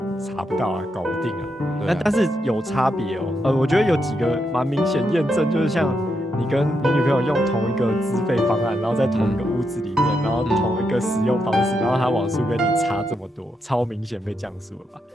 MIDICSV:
0, 0, Header, 1, 2, 480
1, 0, Start_track
1, 0, Tempo, 1060071
1, 962, Time_signature, 3, 2, 24, 8
1, 2394, Tempo, 1045296
1, 6000, End_track
2, 0, Start_track
2, 0, Title_t, "Grand piano"
2, 0, Program_c, 0, 0
2, 0, Note_on_c, 0, 55, 70
2, 0, Note_on_c, 0, 62, 42
2, 0, Note_on_c, 0, 71, 84
2, 124, Note_off_c, 0, 71, 0
2, 172, Note_off_c, 0, 55, 0
2, 229, Note_on_c, 0, 54, 70
2, 229, Note_on_c, 0, 69, 82
2, 406, Note_off_c, 0, 54, 0
2, 474, Note_on_c, 0, 71, 86
2, 475, Note_off_c, 0, 69, 0
2, 477, Note_on_c, 0, 52, 71
2, 652, Note_off_c, 0, 52, 0
2, 724, Note_on_c, 0, 50, 73
2, 886, Note_off_c, 0, 71, 0
2, 896, Note_off_c, 0, 50, 0
2, 942, Note_off_c, 0, 62, 0
2, 966, Note_on_c, 0, 72, 88
2, 968, Note_on_c, 0, 57, 72
2, 1139, Note_off_c, 0, 57, 0
2, 1206, Note_on_c, 0, 55, 67
2, 1317, Note_off_c, 0, 55, 0
2, 1327, Note_on_c, 0, 54, 65
2, 1437, Note_off_c, 0, 54, 0
2, 1444, Note_on_c, 0, 52, 74
2, 1555, Note_off_c, 0, 52, 0
2, 1561, Note_on_c, 0, 50, 75
2, 1573, Note_off_c, 0, 72, 0
2, 1673, Note_off_c, 0, 50, 0
2, 1675, Note_on_c, 0, 78, 101
2, 1680, Note_on_c, 0, 48, 71
2, 1792, Note_off_c, 0, 48, 0
2, 1796, Note_on_c, 0, 50, 69
2, 1910, Note_off_c, 0, 50, 0
2, 1913, Note_on_c, 0, 76, 82
2, 1915, Note_off_c, 0, 78, 0
2, 1919, Note_on_c, 0, 52, 77
2, 2091, Note_off_c, 0, 52, 0
2, 2118, Note_off_c, 0, 76, 0
2, 2161, Note_on_c, 0, 54, 84
2, 2161, Note_on_c, 0, 74, 105
2, 2272, Note_off_c, 0, 54, 0
2, 2280, Note_on_c, 0, 56, 81
2, 2391, Note_off_c, 0, 56, 0
2, 2395, Note_on_c, 0, 72, 96
2, 2396, Note_off_c, 0, 74, 0
2, 2400, Note_on_c, 0, 57, 79
2, 2510, Note_off_c, 0, 57, 0
2, 2515, Note_on_c, 0, 55, 75
2, 2627, Note_off_c, 0, 55, 0
2, 2634, Note_on_c, 0, 54, 82
2, 2747, Note_off_c, 0, 54, 0
2, 2751, Note_on_c, 0, 52, 69
2, 2865, Note_off_c, 0, 52, 0
2, 2873, Note_on_c, 0, 48, 79
2, 2987, Note_off_c, 0, 48, 0
2, 2996, Note_on_c, 0, 50, 82
2, 3109, Note_off_c, 0, 50, 0
2, 3109, Note_on_c, 0, 71, 107
2, 3113, Note_off_c, 0, 72, 0
2, 3113, Note_on_c, 0, 52, 88
2, 3227, Note_off_c, 0, 52, 0
2, 3231, Note_on_c, 0, 54, 69
2, 3315, Note_off_c, 0, 71, 0
2, 3342, Note_on_c, 0, 72, 106
2, 3346, Note_off_c, 0, 54, 0
2, 3346, Note_on_c, 0, 55, 82
2, 3463, Note_off_c, 0, 55, 0
2, 3465, Note_on_c, 0, 57, 74
2, 3582, Note_off_c, 0, 57, 0
2, 3585, Note_on_c, 0, 55, 88
2, 3701, Note_off_c, 0, 55, 0
2, 3702, Note_on_c, 0, 54, 81
2, 3751, Note_off_c, 0, 72, 0
2, 3812, Note_on_c, 0, 53, 87
2, 3812, Note_on_c, 0, 74, 116
2, 3819, Note_off_c, 0, 54, 0
2, 3990, Note_off_c, 0, 53, 0
2, 4057, Note_on_c, 0, 57, 82
2, 4177, Note_off_c, 0, 57, 0
2, 4180, Note_on_c, 0, 55, 72
2, 4299, Note_off_c, 0, 55, 0
2, 4304, Note_on_c, 0, 53, 90
2, 4480, Note_off_c, 0, 53, 0
2, 4544, Note_off_c, 0, 74, 0
2, 4544, Note_on_c, 0, 83, 123
2, 4545, Note_on_c, 0, 50, 94
2, 4662, Note_off_c, 0, 50, 0
2, 4664, Note_on_c, 0, 52, 74
2, 4750, Note_off_c, 0, 83, 0
2, 4781, Note_off_c, 0, 52, 0
2, 4787, Note_on_c, 0, 54, 85
2, 4788, Note_on_c, 0, 81, 96
2, 4902, Note_off_c, 0, 54, 0
2, 4908, Note_on_c, 0, 55, 76
2, 5022, Note_off_c, 0, 55, 0
2, 5030, Note_on_c, 0, 57, 88
2, 5143, Note_off_c, 0, 57, 0
2, 5147, Note_on_c, 0, 54, 87
2, 5260, Note_on_c, 0, 79, 119
2, 5261, Note_on_c, 0, 62, 53
2, 5262, Note_off_c, 0, 54, 0
2, 5264, Note_on_c, 0, 55, 84
2, 5267, Note_off_c, 0, 81, 0
2, 5381, Note_off_c, 0, 55, 0
2, 5387, Note_on_c, 0, 53, 77
2, 5503, Note_off_c, 0, 53, 0
2, 5510, Note_on_c, 0, 52, 87
2, 5625, Note_off_c, 0, 52, 0
2, 5631, Note_on_c, 0, 50, 73
2, 5745, Note_off_c, 0, 50, 0
2, 5746, Note_on_c, 0, 52, 85
2, 5747, Note_off_c, 0, 79, 0
2, 5747, Note_on_c, 0, 77, 118
2, 5921, Note_off_c, 0, 52, 0
2, 6000, Note_off_c, 0, 62, 0
2, 6000, Note_off_c, 0, 77, 0
2, 6000, End_track
0, 0, End_of_file